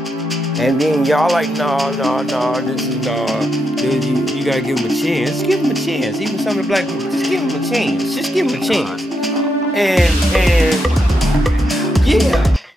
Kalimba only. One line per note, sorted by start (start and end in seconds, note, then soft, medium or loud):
2.04 2.16 D4 medium
2.28 2.40 D5 medium
2.41 2.52 G4 medium
2.66 2.77 C4 medium
2.78 2.90 A4 medium
3.16 3.22 F4 medium
3.28 3.39 A3 medium
3.41 3.51 D4 medium
3.52 3.65 D4 medium
3.77 3.89 D5 medium
3.90 4.01 G4 medium
4.15 4.26 C4 medium
4.27 4.39 A4 medium
4.65 4.71 F4 medium
4.76 4.88 A3 medium
4.90 5.00 D4 medium
5.01 5.14 D4 medium
5.26 5.38 D5 medium
5.39 5.50 G4 medium
5.64 5.75 C4 medium
5.76 5.88 A4 medium
6.14 6.20 E4 medium
6.25 6.37 A3 medium
6.38 6.49 C#4 medium
6.50 6.62 C#4 medium
6.75 6.87 C#5 medium
6.88 6.98 G4 medium
7.13 7.24 C#4 medium
7.24 7.36 A4 medium
7.62 7.69 E4 medium
7.74 7.86 A3 medium
7.87 7.98 C#4 loud
7.99 8.11 C#4 medium
8.24 8.35 C#5 medium
8.37 8.47 G4 medium
8.62 8.73 C#4 loud
8.73 8.85 A4 medium
9.11 9.17 E4 medium
9.23 9.35 A3 medium
9.36 9.46 C#4 loud
9.97 10.10 D4 medium
10.22 10.34 D5 medium
10.35 10.46 G4 medium
10.60 10.71 C4 loud
10.71 10.83 A4 medium
11.09 11.16 F4 medium
11.21 11.33 A3 loud
11.34 11.45 D4 loud
11.71 11.82 D5 medium
11.84 11.94 G4 medium
12.09 12.20 C4 loud
12.20 12.32 A4 medium